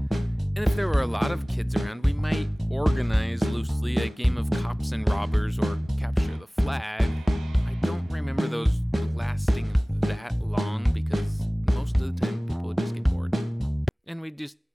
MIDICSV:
0, 0, Header, 1, 3, 480
1, 0, Start_track
1, 0, Tempo, 550964
1, 577, Time_signature, 4, 2, 24, 8
1, 12101, End_track
2, 0, Start_track
2, 0, Title_t, "Fingered electric bass"
2, 0, Program_c, 0, 33
2, 92, Note_on_c, 0, 34, 94
2, 297, Note_off_c, 0, 34, 0
2, 332, Note_on_c, 0, 31, 80
2, 537, Note_off_c, 0, 31, 0
2, 576, Note_on_c, 0, 32, 99
2, 780, Note_off_c, 0, 32, 0
2, 815, Note_on_c, 0, 39, 85
2, 1019, Note_off_c, 0, 39, 0
2, 1053, Note_on_c, 0, 37, 91
2, 1258, Note_off_c, 0, 37, 0
2, 1296, Note_on_c, 0, 35, 88
2, 1602, Note_off_c, 0, 35, 0
2, 1779, Note_on_c, 0, 30, 77
2, 1881, Note_off_c, 0, 30, 0
2, 1898, Note_on_c, 0, 32, 94
2, 2203, Note_off_c, 0, 32, 0
2, 2261, Note_on_c, 0, 33, 88
2, 2464, Note_off_c, 0, 33, 0
2, 2495, Note_on_c, 0, 34, 95
2, 2701, Note_off_c, 0, 34, 0
2, 2733, Note_on_c, 0, 41, 72
2, 2940, Note_off_c, 0, 41, 0
2, 2978, Note_on_c, 0, 38, 96
2, 3182, Note_off_c, 0, 38, 0
2, 3215, Note_on_c, 0, 38, 96
2, 3522, Note_off_c, 0, 38, 0
2, 3694, Note_on_c, 0, 41, 73
2, 3799, Note_off_c, 0, 41, 0
2, 3811, Note_on_c, 0, 38, 91
2, 3917, Note_off_c, 0, 38, 0
2, 3930, Note_on_c, 0, 34, 94
2, 4138, Note_off_c, 0, 34, 0
2, 4175, Note_on_c, 0, 38, 89
2, 4381, Note_off_c, 0, 38, 0
2, 4414, Note_on_c, 0, 39, 98
2, 4650, Note_on_c, 0, 34, 87
2, 4663, Note_off_c, 0, 39, 0
2, 4890, Note_off_c, 0, 34, 0
2, 4890, Note_on_c, 0, 39, 89
2, 5097, Note_off_c, 0, 39, 0
2, 5129, Note_on_c, 0, 37, 86
2, 5337, Note_off_c, 0, 37, 0
2, 5375, Note_on_c, 0, 39, 102
2, 5541, Note_off_c, 0, 39, 0
2, 5736, Note_on_c, 0, 39, 101
2, 5902, Note_off_c, 0, 39, 0
2, 6096, Note_on_c, 0, 39, 100
2, 6261, Note_off_c, 0, 39, 0
2, 6338, Note_on_c, 0, 39, 93
2, 6541, Note_off_c, 0, 39, 0
2, 6572, Note_on_c, 0, 34, 73
2, 6778, Note_off_c, 0, 34, 0
2, 6812, Note_on_c, 0, 41, 87
2, 7017, Note_off_c, 0, 41, 0
2, 7055, Note_on_c, 0, 39, 78
2, 7259, Note_off_c, 0, 39, 0
2, 7296, Note_on_c, 0, 51, 103
2, 7541, Note_on_c, 0, 34, 80
2, 7554, Note_off_c, 0, 51, 0
2, 7742, Note_off_c, 0, 34, 0
2, 7777, Note_on_c, 0, 39, 91
2, 7980, Note_off_c, 0, 39, 0
2, 8017, Note_on_c, 0, 31, 92
2, 8219, Note_off_c, 0, 31, 0
2, 8259, Note_on_c, 0, 32, 101
2, 8460, Note_off_c, 0, 32, 0
2, 8618, Note_on_c, 0, 32, 97
2, 8820, Note_off_c, 0, 32, 0
2, 8976, Note_on_c, 0, 34, 103
2, 9077, Note_off_c, 0, 34, 0
2, 9097, Note_on_c, 0, 32, 75
2, 9198, Note_off_c, 0, 32, 0
2, 9212, Note_on_c, 0, 44, 100
2, 9416, Note_off_c, 0, 44, 0
2, 9454, Note_on_c, 0, 39, 83
2, 9656, Note_off_c, 0, 39, 0
2, 9690, Note_on_c, 0, 32, 89
2, 9894, Note_off_c, 0, 32, 0
2, 9927, Note_on_c, 0, 33, 89
2, 10132, Note_off_c, 0, 33, 0
2, 10176, Note_on_c, 0, 34, 110
2, 10377, Note_off_c, 0, 34, 0
2, 10408, Note_on_c, 0, 41, 88
2, 10612, Note_off_c, 0, 41, 0
2, 10641, Note_on_c, 0, 46, 116
2, 10884, Note_on_c, 0, 41, 105
2, 10897, Note_off_c, 0, 46, 0
2, 11089, Note_off_c, 0, 41, 0
2, 11129, Note_on_c, 0, 46, 116
2, 11332, Note_off_c, 0, 46, 0
2, 11370, Note_on_c, 0, 41, 89
2, 11573, Note_off_c, 0, 41, 0
2, 11609, Note_on_c, 0, 46, 94
2, 11849, Note_on_c, 0, 38, 88
2, 11862, Note_off_c, 0, 46, 0
2, 12051, Note_off_c, 0, 38, 0
2, 12101, End_track
3, 0, Start_track
3, 0, Title_t, "Drums"
3, 99, Note_on_c, 9, 38, 74
3, 99, Note_on_c, 9, 42, 82
3, 186, Note_off_c, 9, 42, 0
3, 187, Note_off_c, 9, 38, 0
3, 344, Note_on_c, 9, 42, 54
3, 431, Note_off_c, 9, 42, 0
3, 578, Note_on_c, 9, 36, 114
3, 580, Note_on_c, 9, 38, 107
3, 581, Note_on_c, 9, 42, 94
3, 665, Note_off_c, 9, 36, 0
3, 668, Note_off_c, 9, 38, 0
3, 668, Note_off_c, 9, 42, 0
3, 708, Note_on_c, 9, 38, 31
3, 795, Note_off_c, 9, 38, 0
3, 815, Note_on_c, 9, 36, 101
3, 827, Note_on_c, 9, 42, 65
3, 902, Note_off_c, 9, 36, 0
3, 914, Note_off_c, 9, 42, 0
3, 1056, Note_on_c, 9, 42, 85
3, 1062, Note_on_c, 9, 38, 108
3, 1143, Note_off_c, 9, 42, 0
3, 1149, Note_off_c, 9, 38, 0
3, 1293, Note_on_c, 9, 42, 70
3, 1380, Note_off_c, 9, 42, 0
3, 1532, Note_on_c, 9, 42, 79
3, 1534, Note_on_c, 9, 38, 100
3, 1619, Note_off_c, 9, 42, 0
3, 1621, Note_off_c, 9, 38, 0
3, 1778, Note_on_c, 9, 42, 75
3, 1779, Note_on_c, 9, 36, 84
3, 1865, Note_off_c, 9, 42, 0
3, 1866, Note_off_c, 9, 36, 0
3, 2020, Note_on_c, 9, 38, 85
3, 2020, Note_on_c, 9, 42, 85
3, 2107, Note_off_c, 9, 42, 0
3, 2108, Note_off_c, 9, 38, 0
3, 2263, Note_on_c, 9, 42, 52
3, 2350, Note_off_c, 9, 42, 0
3, 2491, Note_on_c, 9, 38, 110
3, 2492, Note_on_c, 9, 42, 94
3, 2498, Note_on_c, 9, 36, 120
3, 2579, Note_off_c, 9, 38, 0
3, 2579, Note_off_c, 9, 42, 0
3, 2585, Note_off_c, 9, 36, 0
3, 2626, Note_on_c, 9, 38, 33
3, 2713, Note_off_c, 9, 38, 0
3, 2733, Note_on_c, 9, 36, 94
3, 2739, Note_on_c, 9, 42, 69
3, 2821, Note_off_c, 9, 36, 0
3, 2826, Note_off_c, 9, 42, 0
3, 2972, Note_on_c, 9, 42, 90
3, 2978, Note_on_c, 9, 38, 114
3, 3059, Note_off_c, 9, 42, 0
3, 3065, Note_off_c, 9, 38, 0
3, 3212, Note_on_c, 9, 42, 64
3, 3299, Note_off_c, 9, 42, 0
3, 3454, Note_on_c, 9, 42, 82
3, 3456, Note_on_c, 9, 38, 93
3, 3541, Note_off_c, 9, 42, 0
3, 3544, Note_off_c, 9, 38, 0
3, 3697, Note_on_c, 9, 36, 95
3, 3697, Note_on_c, 9, 42, 79
3, 3784, Note_off_c, 9, 36, 0
3, 3784, Note_off_c, 9, 42, 0
3, 3937, Note_on_c, 9, 42, 83
3, 3938, Note_on_c, 9, 38, 90
3, 4024, Note_off_c, 9, 42, 0
3, 4025, Note_off_c, 9, 38, 0
3, 4182, Note_on_c, 9, 42, 51
3, 4269, Note_off_c, 9, 42, 0
3, 4416, Note_on_c, 9, 36, 108
3, 4418, Note_on_c, 9, 38, 103
3, 4418, Note_on_c, 9, 42, 86
3, 4503, Note_off_c, 9, 36, 0
3, 4505, Note_off_c, 9, 38, 0
3, 4506, Note_off_c, 9, 42, 0
3, 4543, Note_on_c, 9, 38, 30
3, 4630, Note_off_c, 9, 38, 0
3, 4651, Note_on_c, 9, 36, 92
3, 4657, Note_on_c, 9, 42, 70
3, 4738, Note_off_c, 9, 36, 0
3, 4744, Note_off_c, 9, 42, 0
3, 4894, Note_on_c, 9, 42, 85
3, 4900, Note_on_c, 9, 38, 122
3, 4981, Note_off_c, 9, 42, 0
3, 4987, Note_off_c, 9, 38, 0
3, 5131, Note_on_c, 9, 42, 69
3, 5218, Note_off_c, 9, 42, 0
3, 5376, Note_on_c, 9, 36, 103
3, 5377, Note_on_c, 9, 38, 100
3, 5377, Note_on_c, 9, 49, 73
3, 5463, Note_off_c, 9, 36, 0
3, 5464, Note_off_c, 9, 38, 0
3, 5464, Note_off_c, 9, 49, 0
3, 5734, Note_on_c, 9, 38, 83
3, 5738, Note_on_c, 9, 36, 88
3, 5822, Note_off_c, 9, 38, 0
3, 5825, Note_off_c, 9, 36, 0
3, 6097, Note_on_c, 9, 38, 93
3, 6097, Note_on_c, 9, 49, 72
3, 6098, Note_on_c, 9, 36, 87
3, 6184, Note_off_c, 9, 38, 0
3, 6184, Note_off_c, 9, 49, 0
3, 6185, Note_off_c, 9, 36, 0
3, 6337, Note_on_c, 9, 49, 90
3, 6338, Note_on_c, 9, 36, 109
3, 6338, Note_on_c, 9, 38, 115
3, 6424, Note_off_c, 9, 49, 0
3, 6425, Note_off_c, 9, 36, 0
3, 6425, Note_off_c, 9, 38, 0
3, 6574, Note_on_c, 9, 36, 102
3, 6579, Note_on_c, 9, 42, 64
3, 6661, Note_off_c, 9, 36, 0
3, 6666, Note_off_c, 9, 42, 0
3, 6821, Note_on_c, 9, 42, 86
3, 6827, Note_on_c, 9, 38, 120
3, 6908, Note_off_c, 9, 42, 0
3, 6914, Note_off_c, 9, 38, 0
3, 7058, Note_on_c, 9, 42, 61
3, 7145, Note_off_c, 9, 42, 0
3, 7302, Note_on_c, 9, 42, 72
3, 7304, Note_on_c, 9, 38, 120
3, 7389, Note_off_c, 9, 42, 0
3, 7391, Note_off_c, 9, 38, 0
3, 7542, Note_on_c, 9, 36, 89
3, 7546, Note_on_c, 9, 42, 70
3, 7629, Note_off_c, 9, 36, 0
3, 7634, Note_off_c, 9, 42, 0
3, 7787, Note_on_c, 9, 38, 79
3, 7787, Note_on_c, 9, 42, 80
3, 7874, Note_off_c, 9, 42, 0
3, 7875, Note_off_c, 9, 38, 0
3, 8030, Note_on_c, 9, 42, 53
3, 8117, Note_off_c, 9, 42, 0
3, 8261, Note_on_c, 9, 36, 119
3, 8263, Note_on_c, 9, 38, 102
3, 8264, Note_on_c, 9, 42, 92
3, 8348, Note_off_c, 9, 36, 0
3, 8350, Note_off_c, 9, 38, 0
3, 8351, Note_off_c, 9, 42, 0
3, 8394, Note_on_c, 9, 38, 33
3, 8482, Note_off_c, 9, 38, 0
3, 8494, Note_on_c, 9, 36, 103
3, 8503, Note_on_c, 9, 42, 66
3, 8581, Note_off_c, 9, 36, 0
3, 8590, Note_off_c, 9, 42, 0
3, 8732, Note_on_c, 9, 42, 82
3, 8738, Note_on_c, 9, 38, 126
3, 8819, Note_off_c, 9, 42, 0
3, 8825, Note_off_c, 9, 38, 0
3, 8969, Note_on_c, 9, 42, 60
3, 9056, Note_off_c, 9, 42, 0
3, 9211, Note_on_c, 9, 42, 77
3, 9213, Note_on_c, 9, 38, 107
3, 9298, Note_off_c, 9, 42, 0
3, 9301, Note_off_c, 9, 38, 0
3, 9455, Note_on_c, 9, 42, 74
3, 9456, Note_on_c, 9, 36, 84
3, 9542, Note_off_c, 9, 42, 0
3, 9543, Note_off_c, 9, 36, 0
3, 9700, Note_on_c, 9, 38, 83
3, 9700, Note_on_c, 9, 42, 74
3, 9787, Note_off_c, 9, 38, 0
3, 9787, Note_off_c, 9, 42, 0
3, 9942, Note_on_c, 9, 42, 56
3, 10029, Note_off_c, 9, 42, 0
3, 10177, Note_on_c, 9, 36, 125
3, 10181, Note_on_c, 9, 38, 114
3, 10182, Note_on_c, 9, 42, 89
3, 10264, Note_off_c, 9, 36, 0
3, 10268, Note_off_c, 9, 38, 0
3, 10269, Note_off_c, 9, 42, 0
3, 10410, Note_on_c, 9, 36, 95
3, 10419, Note_on_c, 9, 42, 72
3, 10497, Note_off_c, 9, 36, 0
3, 10506, Note_off_c, 9, 42, 0
3, 10648, Note_on_c, 9, 42, 88
3, 10654, Note_on_c, 9, 38, 107
3, 10735, Note_off_c, 9, 42, 0
3, 10741, Note_off_c, 9, 38, 0
3, 10889, Note_on_c, 9, 42, 70
3, 10976, Note_off_c, 9, 42, 0
3, 11131, Note_on_c, 9, 42, 77
3, 11133, Note_on_c, 9, 38, 118
3, 11218, Note_off_c, 9, 42, 0
3, 11220, Note_off_c, 9, 38, 0
3, 11373, Note_on_c, 9, 36, 97
3, 11373, Note_on_c, 9, 42, 78
3, 11460, Note_off_c, 9, 36, 0
3, 11461, Note_off_c, 9, 42, 0
3, 11614, Note_on_c, 9, 42, 87
3, 11615, Note_on_c, 9, 38, 91
3, 11701, Note_off_c, 9, 42, 0
3, 11702, Note_off_c, 9, 38, 0
3, 11854, Note_on_c, 9, 42, 59
3, 11941, Note_off_c, 9, 42, 0
3, 12101, End_track
0, 0, End_of_file